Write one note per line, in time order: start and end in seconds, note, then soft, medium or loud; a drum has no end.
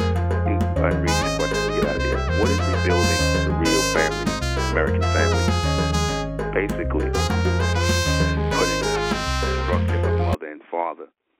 0.00 0.71 F2 medium
0.00 0.13 G#4 loud
0.00 0.10 A#4 medium
0.00 0.10 C5 medium
0.00 cowbell medium
0.00 high conga medium
0.15 0.28 F3 medium
0.15 0.28 F4 medium
0.15 0.28 F5 medium
0.15 cowbell medium
0.30 0.43 G#3 medium
0.30 0.43 G#4 medium
0.30 0.43 C5 medium
0.30 cowbell loud
0.30 high conga soft
0.45 0.71 F3 medium
0.45 0.71 F4 medium
0.45 0.71 F5 medium
0.45 high conga soft
0.61 cowbell medium
0.61 high conga loud
0.75 1.18 D#2 medium
0.75 1.01 C#4 medium
0.75 1.01 C#5 medium
0.75 1.01 D#5 medium
0.75 cowbell medium
0.75 high conga soft
0.91 cowbell loud
0.91 high conga soft
0.91 low conga medium
1.06 1.19 G#3 medium
1.06 1.19 G#4 loud
1.06 1.24 C5 loud
1.06 1.19 G#5 medium
1.06 high conga soft
1.21 1.92 G#1 medium
1.21 1.46 C#4 medium
1.21 1.47 C#5 medium
1.21 1.47 D#5 medium
1.21 1.37 D#5 loud
1.21 cowbell medium
1.21 high conga soft
1.37 1.53 C5 medium
1.37 high conga soft
1.51 1.77 G#3 medium
1.51 1.77 G#4 medium
1.51 1.71 C5 medium
1.51 1.77 G#5 medium
1.51 cowbell loud
1.51 high conga soft
1.67 1.86 D#5 medium
1.67 high conga soft
1.82 2.07 C4 medium
1.82 2.08 C5 medium
1.82 1.98 C5 medium
1.82 2.08 D#5 medium
1.82 cowbell medium
1.82 high conga loud
1.97 2.26 C2 medium
1.97 2.16 C5 medium
1.97 high conga soft
2.12 2.25 G3 medium
2.12 2.26 G4 medium
2.12 2.31 E5 medium
2.12 2.26 G5 medium
2.12 cowbell loud
2.12 high conga soft
2.27 2.41 E2 medium
2.27 2.53 A#3 medium
2.27 2.53 A#4 medium
2.27 2.53 C5 medium
2.27 2.43 C5 medium
2.27 high conga soft
2.42 3.13 F2 medium
2.42 2.61 C5 medium
2.42 cowbell medium
2.42 high conga medium
2.58 2.71 F3 medium
2.58 2.72 F4 medium
2.58 2.76 E5 medium
2.58 2.72 F5 medium
2.58 cowbell medium
2.58 high conga soft
2.73 2.86 G#3 medium
2.73 2.87 G#4 medium
2.73 2.87 C5 medium
2.73 2.89 C5 medium
2.73 cowbell loud
2.89 3.14 F3 medium
2.89 3.14 F4 medium
2.89 3.48 C5 loud
2.89 3.14 F5 medium
2.89 high conga soft
3.04 cowbell medium
3.04 high conga loud
3.19 3.62 D#2 medium
3.19 3.44 C#4 medium
3.19 3.44 C5 medium
3.19 3.45 D#5 medium
3.19 cowbell medium
3.19 high conga soft
3.34 cowbell loud
3.34 high conga soft
3.34 low conga medium
3.49 3.62 G#3 medium
3.49 3.62 G#4 medium
3.49 3.63 G#5 medium
3.49 high conga soft
3.49 low conga medium
3.65 4.35 G#1 medium
3.65 3.90 C#4 medium
3.65 3.90 A#4 medium
3.65 3.97 C5 loud
3.65 3.90 D#5 medium
3.65 cowbell medium
3.65 high conga soft
3.81 high conga soft
3.95 4.21 G#3 medium
3.95 4.10 G#4 loud
3.95 4.21 G#4 medium
3.95 4.21 G#5 medium
3.95 cowbell loud
3.95 high conga soft
4.10 4.25 F4 medium
4.10 high conga soft
4.26 4.51 C4 medium
4.26 4.41 D#4 medium
4.26 4.51 C5 medium
4.26 4.52 D#5 medium
4.26 cowbell medium
4.26 high conga loud
4.41 4.83 C2 medium
4.41 4.58 F4 medium
4.41 high conga soft
4.56 4.69 G3 medium
4.56 4.71 E4 loud
4.56 4.69 G4 medium
4.56 4.69 G5 medium
4.56 cowbell loud
4.56 high conga soft
4.72 4.97 A#3 medium
4.72 4.97 A#4 medium
4.72 4.97 C5 medium
4.72 high conga soft
4.87 5.58 F2 medium
4.87 cowbell medium
4.87 high conga medium
5.02 5.15 F3 medium
5.02 5.15 F4 medium
5.02 5.35 E5 loud
5.02 5.15 F5 medium
5.02 cowbell medium
5.18 5.30 G#3 medium
5.18 5.31 G#4 medium
5.18 5.31 C5 medium
5.18 cowbell loud
5.18 high conga soft
5.33 5.58 F3 medium
5.33 5.58 F4 medium
5.33 5.50 A#4 loud
5.33 5.58 F5 loud
5.33 high conga soft
5.48 5.92 G#4 medium
5.48 cowbell medium
5.48 high conga loud
5.62 6.05 D#2 medium
5.62 5.88 C#4 medium
5.62 5.89 C#5 medium
5.62 5.89 D#5 medium
5.62 cowbell medium
5.62 high conga soft
5.78 cowbell loud
5.78 high conga soft
5.78 low conga medium
5.93 6.06 G#3 medium
5.93 6.22 G#4 loud
5.93 6.06 G#4 medium
5.93 6.06 G#5 loud
5.93 high conga soft
5.93 low conga medium
6.08 6.79 G#1 medium
6.08 6.33 C#4 medium
6.08 6.33 C#5 medium
6.08 6.34 D#5 medium
6.08 cowbell medium
6.08 high conga soft
6.23 high conga soft
6.38 6.64 G#3 medium
6.38 6.64 G#4 medium
6.38 6.64 G#5 medium
6.38 cowbell loud
6.38 high conga soft
6.54 high conga soft
6.69 6.94 C4 medium
6.69 6.94 C5 medium
6.69 6.95 D#5 medium
6.69 cowbell medium
6.69 high conga loud
6.83 7.12 C2 medium
6.83 high conga soft
7.00 7.12 G3 medium
7.00 7.12 G4 medium
7.00 7.12 G5 medium
7.00 cowbell medium
7.00 high conga soft
7.14 7.29 E2 medium
7.14 7.40 A#3 medium
7.14 7.29 G#4 loud
7.14 7.40 A#4 medium
7.14 7.40 C5 medium
7.14 high bongo medium
7.14 high conga soft
7.30 8.00 F2 medium
7.30 7.62 A#4 medium
7.30 cowbell medium
7.30 high bongo medium
7.30 high conga medium
7.45 7.58 F3 medium
7.45 7.58 F4 medium
7.45 7.58 F5 medium
7.45 cowbell medium
7.45 low bongo medium
7.60 7.73 G#3 medium
7.60 7.73 G#4 medium
7.60 7.74 C5 medium
7.60 7.73 C5 medium
7.60 cowbell loud
7.60 high conga soft
7.60 long guiro medium
7.75 8.00 F3 medium
7.75 8.00 F4 medium
7.75 8.34 C5 loud
7.75 8.01 F5 medium
7.75 high conga soft
7.89 cowbell medium
7.89 high conga loud
7.89 short guiro medium
8.05 8.48 D#2 medium
8.05 8.31 C#4 medium
8.05 8.31 C5 medium
8.05 8.31 D#5 medium
8.05 cowbell medium
8.05 high conga soft
8.05 short guiro medium
8.20 cowbell loud
8.20 high conga soft
8.20 low conga medium
8.20 long guiro medium
8.35 8.49 G#3 medium
8.35 8.49 G#4 medium
8.35 8.49 G#5 medium
8.35 high conga soft
8.50 9.21 G#1 medium
8.50 8.77 C#4 medium
8.50 8.77 A#4 medium
8.50 8.81 C5 loud
8.50 8.77 D#5 medium
8.50 cowbell medium
8.50 high conga soft
8.50 short guiro medium
8.66 high conga soft
8.66 short guiro medium
8.81 9.07 G#3 medium
8.81 9.07 G#4 medium
8.81 8.98 A#4 medium
8.81 9.07 G#5 medium
8.81 cowbell loud
8.81 high conga soft
8.96 9.14 F4 loud
8.96 high conga soft
9.11 9.71 C4 loud
9.11 9.37 C4 medium
9.11 9.38 C5 medium
9.11 9.38 D#5 medium
9.11 cowbell medium
9.11 high conga medium
9.11 short guiro medium
9.26 9.69 C2 medium
9.26 high conga soft
9.26 short guiro medium
9.43 9.55 G3 medium
9.43 9.55 G4 medium
9.43 9.56 G5 medium
9.43 cowbell loud
9.43 high conga soft
9.43 long guiro medium
9.57 9.83 A#3 medium
9.57 9.83 A#4 medium
9.57 9.83 C5 medium
9.57 high conga soft
9.72 10.35 F2 medium
9.72 cowbell medium
9.72 high conga medium
9.72 short guiro medium
9.88 10.01 F3 medium
9.88 10.01 F4 medium
9.88 10.01 F5 medium
9.88 cowbell medium
9.88 high conga soft
9.88 short guiro medium
10.03 10.16 G#3 medium
10.03 10.16 G#4 medium
10.03 10.17 C5 medium
10.03 cowbell loud
10.03 high conga soft
10.03 long guiro medium
10.18 10.35 F3 medium
10.18 10.35 F4 medium
10.18 10.35 F5 medium
10.18 high conga soft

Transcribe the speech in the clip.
Me go ahead and read these questions before we get out of here. What is rebuilding the real family, American family? Basically, putting the structure of mother and father